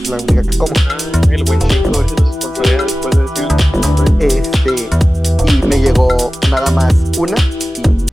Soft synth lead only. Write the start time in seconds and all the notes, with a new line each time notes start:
1.47 A4
1.61 A4
1.70 G4
2.56 G4
3.36 D4
3.50 D4
3.83 D4
3.98 D4